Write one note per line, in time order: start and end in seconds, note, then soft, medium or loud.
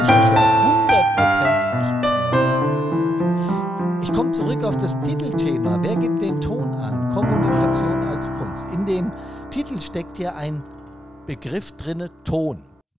0.00 0.11 F5 loud
0.08 0.85 A2 medium
0.08 1.11 C4 soft
0.08 0.35 G5 loud
0.36 0.81 A5 medium
0.89 1.16 G5 medium
1.17 1.57 G2 medium
1.17 1.44 F5 medium
1.45 2.01 E5 medium
1.72 2.13 B2 soft
2.03 2.30 D5 medium
2.32 2.58 C3 medium
2.32 7.21 E4 soft
2.32 5.43 C5 medium
2.61 2.88 D3 soft
2.92 3.18 E3 soft
3.20 3.47 F3 soft
3.49 3.77 G3 soft
3.79 4.08 F3 soft
4.09 4.38 E3 soft
4.41 4.70 D3 soft
4.71 5.00 C3 soft
5.02 5.32 D3 soft
5.34 5.63 E3 soft
5.65 5.94 F3 soft
5.96 6.26 E3 soft
6.29 6.58 D3 soft
6.59 6.90 C3 soft
6.92 7.22 B2 soft
7.22 10.55 C2 soft
7.29 10.62 G2 soft
7.35 10.68 E3 soft
7.42 10.75 G3 soft
7.48 10.81 C4 soft
7.55 10.88 E4 soft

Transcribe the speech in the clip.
ich euch ja 100 Prozent nichts Neues. Ich komme zurück auf das Titelthema. Wer gibt den Ton an? Kommunikation als Kunst. In dem Titel steckt ja ein Begriff drinne, Ton.